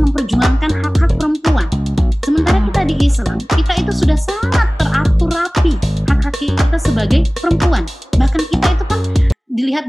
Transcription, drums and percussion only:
0.07 closed hi-hat soft
0.18 cross-stick medium
0.18 closed hi-hat medium
0.32 closed hi-hat soft
0.43 kick loud
0.43 clap loud
0.43 closed hi-hat medium
0.69 closed hi-hat medium
0.84 closed hi-hat soft
0.95 kick loud
0.95 closed hi-hat medium
1.09 closed hi-hat soft
1.21 closed hi-hat medium
1.35 closed hi-hat soft
1.46 kick loud
1.46 clap loud
1.46 closed hi-hat medium
1.61 closed hi-hat soft
1.72 closed hi-hat medium
1.86 closed hi-hat soft
1.98 kick loud
1.98 closed hi-hat medium
2.12 closed hi-hat soft
2.23 cross-stick medium
2.23 closed hi-hat medium
2.38 closed hi-hat soft
2.48 kick loud
2.48 clap loud
2.48 closed hi-hat medium
2.74 cross-stick medium
2.74 closed hi-hat medium
2.89 closed hi-hat soft
3.00 kick loud
3.00 closed hi-hat medium
3.14 closed hi-hat soft
3.26 cross-stick medium
3.26 closed hi-hat medium
3.40 closed hi-hat soft
3.51 kick loud
3.51 clap loud
3.51 closed hi-hat medium
3.66 closed hi-hat soft
3.77 closed hi-hat medium
3.91 closed hi-hat soft
4.03 kick loud
4.03 closed hi-hat medium
4.17 closed hi-hat soft
4.28 cross-stick medium
4.28 open hi-hat medium
4.43 closed hi-hat soft
4.54 kick loud
4.54 clap loud
4.54 closed hi-hat medium
4.80 open hi-hat medium
4.94 closed hi-hat soft
5.05 kick loud
5.05 closed hi-hat medium
5.20 closed hi-hat soft
5.31 open hi-hat loud
5.45 closed hi-hat soft
5.56 kick loud
5.56 clap loud
5.56 closed hi-hat medium
5.71 closed hi-hat soft
5.82 open hi-hat medium
5.97 closed hi-hat soft
6.08 kick loud
6.08 closed hi-hat medium
6.22 closed hi-hat soft
6.34 cross-stick medium
6.34 open hi-hat medium
6.48 closed hi-hat soft
6.59 kick loud
6.59 clap loud
6.59 closed hi-hat medium
6.85 cross-stick medium
6.85 open hi-hat medium
7.00 closed hi-hat soft
7.11 kick loud
7.11 closed hi-hat medium
7.25 closed hi-hat soft
7.36 cross-stick medium
7.36 open hi-hat medium
7.51 closed hi-hat soft
7.62 kick loud
7.62 clap loud
7.62 closed hi-hat medium
7.76 closed hi-hat soft
7.88 open hi-hat medium
8.02 closed hi-hat soft
8.13 kick loud
8.13 closed hi-hat medium
8.28 closed hi-hat soft
8.39 cross-stick medium
8.39 open hi-hat loud
8.53 closed hi-hat soft
8.64 kick loud
8.64 clap loud
8.64 closed hi-hat medium
8.90 open hi-hat medium
9.04 closed hi-hat soft
9.16 kick loud
9.16 closed hi-hat medium

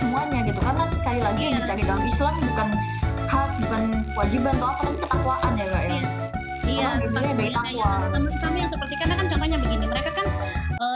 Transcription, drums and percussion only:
0.01 bombo rim medium
0.01 high conga medium
0.01 high timbale medium
0.01 short guiro medium
0.17 bombo rim medium
0.17 high conga medium
0.17 high timbale medium
0.17 short guiro medium
0.31 bombo rim medium
0.31 high timbale medium
0.31 long guiro medium
0.47 high conga medium
0.61 bombo low medium
0.61 bombo rim medium
0.61 low conga medium
0.61 high timbale medium
0.61 low timbale medium
0.61 short guiro medium
0.77 bombo rim medium
0.77 low conga medium
0.77 high timbale medium
0.77 short guiro medium
0.91 bombo low medium
0.91 bombo rim medium
0.91 high conga soft
0.91 high timbale medium
0.91 long guiro medium
1.22 bombo rim medium
1.22 high conga medium
1.22 high timbale medium
1.22 short guiro medium
1.37 bombo rim medium
1.37 high conga medium
1.37 high timbale medium
1.37 short guiro medium
1.52 bombo rim medium
1.52 high timbale medium
1.52 long guiro medium
1.67 high conga soft
1.82 bombo low medium
1.82 bombo rim medium
1.82 high conga medium
1.82 high timbale medium
1.82 short guiro medium
1.97 bombo rim medium
1.97 high timbale medium
1.97 short guiro medium
2.12 bombo low medium
2.12 bombo rim medium
2.12 high conga soft
2.12 high timbale medium
2.12 long guiro medium
2.42 bombo rim medium
2.42 high conga medium
2.42 high timbale medium
2.42 short guiro medium
2.57 bombo rim medium
2.57 high timbale medium
2.57 short guiro medium
2.72 bombo rim medium
2.72 high timbale medium
2.72 long guiro medium
2.88 high conga soft
3.02 bombo low medium
3.02 bombo rim medium
3.02 high conga medium
3.02 low conga medium
3.02 high timbale medium
3.02 short guiro medium
3.17 bombo rim medium
3.17 high timbale medium
3.17 short guiro medium
3.32 bombo low medium
3.32 bombo rim medium
3.32 high conga soft
3.32 high timbale medium
3.32 long guiro medium
3.62 bombo rim medium
3.62 high conga medium
3.62 high timbale medium
3.62 short guiro medium
3.77 bombo rim medium
3.77 high timbale medium
3.77 short guiro medium
3.92 bombo rim medium
3.92 high timbale medium
3.92 long guiro medium
4.08 high conga soft
4.22 bombo low medium
4.22 bombo rim medium
4.22 high conga medium
4.22 high timbale medium
4.22 short guiro medium
4.38 bombo rim medium
4.38 high timbale medium
4.38 short guiro medium
4.53 bombo low medium
4.53 high conga loud
4.53 high timbale medium
4.53 long guiro loud
4.83 bombo low loud
4.83 high conga medium
4.83 high timbale loud
4.83 long guiro medium
5.13 bombo low medium
5.13 high conga medium
5.13 high timbale medium
5.13 long guiro loud
5.43 bombo low medium
5.43 high conga medium
5.43 high timbale medium
5.43 long guiro loud
5.73 bombo low medium
5.73 bombo rim medium
5.73 high conga soft
5.73 long guiro medium
6.04 bombo rim medium
6.04 high conga medium
6.04 short guiro medium
6.19 bombo rim medium
6.19 short guiro medium
6.34 bombo rim medium
6.34 long guiro medium
6.49 high conga soft
6.64 bombo low medium
6.64 bombo rim medium
6.64 high conga medium
6.64 short guiro medium
6.79 bombo rim medium
6.79 short guiro medium
6.94 bombo low medium
6.94 bombo rim medium
6.94 high conga soft
6.94 long guiro medium
7.24 bombo rim medium
7.24 high conga medium
7.24 short guiro medium
7.39 bombo rim medium
7.39 high conga medium
7.39 short guiro medium
7.54 bombo rim medium
7.54 long guiro medium
7.70 high conga soft
7.84 bombo low medium
7.84 bombo rim medium
7.84 high conga medium
7.84 short guiro medium
7.99 bombo rim medium
7.99 short guiro medium
8.14 bombo low medium
8.14 bombo rim medium
8.14 high conga soft
8.14 long guiro medium
8.44 bombo rim medium
8.44 high conga medium
8.44 short guiro medium
8.59 bombo rim medium
8.59 high conga medium
8.59 short guiro medium
8.75 bombo rim medium
8.75 long guiro medium
8.89 high conga soft
9.05 bombo low medium
9.05 bombo rim medium
9.05 high conga medium
9.05 short guiro medium
9.20 bombo rim medium
9.20 short guiro medium
9.35 bombo low medium
9.35 bombo rim medium
9.35 high conga soft
9.35 long guiro medium
9.65 bombo rim medium
9.65 high conga medium
9.65 short guiro medium
9.80 bombo rim medium
9.80 short guiro medium
9.95 bombo rim medium
9.95 long guiro medium
10.10 high conga soft
10.25 bombo low medium
10.25 bombo rim medium
10.25 high conga medium
10.25 short guiro medium
10.40 bombo rim medium
10.40 short guiro medium
10.55 bombo low medium
10.55 bombo rim medium
10.55 high conga soft
10.55 long guiro medium
10.70 high conga medium

